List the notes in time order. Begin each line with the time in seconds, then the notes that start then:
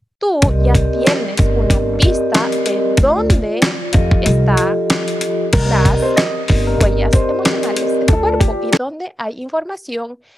0.42 C2 C4 G4 A#4 D5 D#5, kick, closed hi-hat
0.74 C4 G4 A#4 D5 D#5, kick, closed hi-hat
1.07 cross-stick, snare, closed hi-hat
1.37 G1 C4 G4 A#4 D5 D#5, kick, closed hi-hat
1.70 G1, kick, closed hi-hat
2.02 C4 G4 A#4 D5 D#5, kick, closed hi-hat
2.33 C4 G4 A#4, cross-stick, snare, closed hi-hat
2.52 closed hi-hat
2.66 C4 G4 A#4 D5 D#5, closed hi-hat
2.97 D2 F4 C5 D5, kick, closed hi-hat
3.30 kick, closed hi-hat
3.62 cross-stick, snare, closed hi-hat
3.93 F2 F3 F4 G4 A4 D#5, kick, closed hi-hat
4.11 kick
4.25 C2 F3 F4 G4 A4 D#5, closed hi-hat
4.57 closed hi-hat
4.90 cross-stick, snare, closed hi-hat
5.08 closed hi-hat
5.21 closed hi-hat
5.53 C2 C4 G4 A#4 D5 D#5, kick, closed hi-hat, crash
5.85 C4 G4 A#4 D5 D#5, kick, closed hi-hat
6.02 C5
6.16 D#5, cross-stick, snare, closed hi-hat
6.48 G1 C4 G4 A#4 D5 D#5, kick, open hi-hat
6.67 A#4
6.81 G1, kick, closed hi-hat
7.12 C4 G4 A#4 C5 D5 D#5, kick, closed hi-hat
7.43 C4 G4 A#4 D5 D#5, cross-stick, snare, closed hi-hat
7.63 closed hi-hat
7.76 C4 G4 A#4 D5 D#5, closed hi-hat
8.08 D2 F4 A4 C5 D5, kick, closed hi-hat
8.40 G4, kick, closed hi-hat
8.72 A4, cross-stick, snare, closed hi-hat